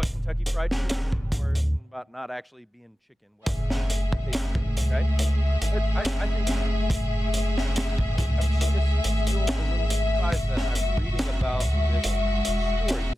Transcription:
0.00 1.34 E1 medium
0.00 kick loud
0.00 closed hi-hat medium
0.46 closed hi-hat medium
0.71 snare soft
0.89 snare loud
0.89 closed hi-hat medium
1.12 kick medium
1.32 1.75 D2 medium
1.32 kick medium
1.32 closed hi-hat medium
1.55 closed hi-hat soft
3.45 4.76 F#1 medium
3.45 10.27 A3 medium
3.45 10.27 G#4 medium
3.45 13.14 E5 medium
3.45 kick loud
3.45 closed hi-hat medium
3.70 snare soft
3.90 closed hi-hat medium
4.12 kick medium
4.33 snare loud
4.33 closed hi-hat loud
4.55 kick loud
4.75 5.57 C#2 medium
4.75 closed hi-hat medium
5.19 closed hi-hat medium
5.61 5.99 G#1 medium
5.61 closed hi-hat medium
6.04 8.20 F#1 medium
6.04 snare loud
6.04 closed hi-hat medium
6.47 snare soft
6.47 closed hi-hat medium
6.90 kick loud
6.90 closed hi-hat loud
7.34 closed hi-hat medium
7.58 snare soft
7.76 snare loud
7.76 closed hi-hat medium
7.98 kick loud
8.18 9.00 C#2 medium
8.18 kick medium
8.18 closed hi-hat medium
8.41 closed hi-hat soft
8.61 closed hi-hat medium
9.04 10.29 G#1 loud
9.04 closed hi-hat medium
9.27 closed hi-hat soft
9.47 snare loud
9.47 closed hi-hat medium
9.90 closed hi-hat medium
10.30 11.62 F#1 medium
10.30 13.14 G#3 medium
10.30 13.14 F#4 medium
10.30 kick loud
10.30 closed hi-hat medium
10.57 snare medium
10.75 closed hi-hat medium
10.97 kick medium
11.19 snare loud
11.19 closed hi-hat medium
11.41 kick medium
11.60 11.99 D2 medium
11.60 closed hi-hat medium
12.04 12.42 F#1 loud
12.04 closed hi-hat medium
12.45 13.14 E1 medium
12.45 closed hi-hat medium
12.88 snare loud
12.88 closed hi-hat medium

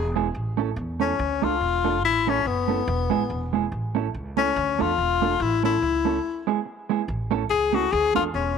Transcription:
0.00 0.27 E1 loud
0.00 0.12 G#4 medium
0.16 0.27 G#3 medium
0.16 0.27 B3 medium
0.16 0.27 E4 loud
0.16 0.27 G#4 loud
0.34 0.70 A1 medium
0.57 0.69 A3 medium
0.57 0.69 C#4 loud
0.57 0.69 E4 medium
0.57 0.70 A4 loud
0.76 1.12 E2 loud
1.00 1.11 A3 medium
1.00 1.11 C#4 medium
1.00 1.45 C#4 medium
1.00 1.12 E4 medium
1.00 1.12 A4 medium
1.19 1.39 D2 loud
1.42 1.58 C#2 medium
1.42 1.53 A3 medium
1.42 1.53 D4 medium
1.42 1.54 F4 medium
1.42 2.03 F4 loud
1.42 1.54 A4 loud
1.61 2.03 E1 medium
1.84 1.95 A3 medium
1.84 1.96 D4 medium
1.84 1.96 F4 medium
1.84 1.96 A4 medium
2.03 2.38 A1 loud
2.03 2.31 E4 loud
2.27 2.38 A3 medium
2.27 2.38 C#4 medium
2.27 2.48 C#4 loud
2.27 2.39 E4 loud
2.27 2.39 A4 medium
2.45 2.81 F#1 medium
2.45 3.54 B3 medium
2.68 2.79 A3 medium
2.68 2.80 C#4 medium
2.68 2.80 E4 medium
2.68 2.80 A4 medium
2.88 3.08 E1 loud
3.10 3.21 G#3 loud
3.10 3.22 B3 loud
3.10 3.22 E4 loud
3.10 3.22 G#4 loud
3.29 3.65 E1 loud
3.29 muted clean electric guitar stroke soft
3.53 3.64 G#3 medium
3.53 3.64 B3 medium
3.53 3.65 E4 medium
3.53 3.65 G#4 medium
3.72 4.07 A1 loud
3.95 4.06 A3 medium
3.95 4.06 C#4 medium
3.95 4.07 E4 loud
3.95 4.07 A4 medium
4.14 4.50 C#2 medium
4.37 4.48 A3 medium
4.37 4.48 C#4 medium
4.37 4.83 C#4 loud
4.37 4.49 E4 medium
4.37 4.49 A4 loud
4.56 4.76 D2 loud
4.79 4.95 E2 medium
4.79 4.90 A3 medium
4.79 4.91 D4 medium
4.79 4.91 F4 medium
4.79 5.43 F4 loud
4.79 4.91 A4 loud
4.98 5.34 E1 medium
5.22 5.33 A3 medium
5.22 5.33 D4 medium
5.22 5.33 F4 medium
5.22 5.33 A4 medium
5.40 5.75 A1 loud
5.40 5.64 E4 medium
5.63 5.75 A3 medium
5.63 5.75 C#4 medium
5.63 5.75 E4 medium
5.63 6.44 E4 medium
5.63 5.75 A4 loud
5.82 6.18 C#2 medium
6.05 6.16 A3 medium
6.05 6.17 C#4 medium
6.05 6.17 E4 medium
6.05 6.17 A4 medium
6.47 6.58 G#3 medium
6.47 6.59 B3 medium
6.47 6.59 E4 medium
6.47 6.59 G#4 loud
6.65 muted clean electric guitar stroke soft
6.89 7.01 G#3 medium
6.89 7.01 B3 medium
6.89 7.01 E4 medium
6.89 7.01 G#4 medium
7.08 7.44 A1 medium
7.31 7.42 A3 loud
7.31 7.42 C#4 loud
7.31 7.43 E4 medium
7.31 7.43 A4 loud
7.50 7.86 C#2 medium
7.50 7.76 G#4 loud
7.72 7.84 A3 medium
7.72 7.84 C#4 medium
7.72 7.85 E4 loud
7.72 7.93 F#4 medium
7.72 7.85 A4 medium
7.92 8.12 D2 loud
7.92 8.15 G#4 loud
8.15 8.31 E2 medium
8.15 8.26 A3 medium
8.15 8.26 D4 medium
8.15 8.24 F4 medium
8.15 8.27 F4 medium
8.15 8.27 A4 loud
8.34 8.58 E1 medium
8.34 8.58 C#4 medium

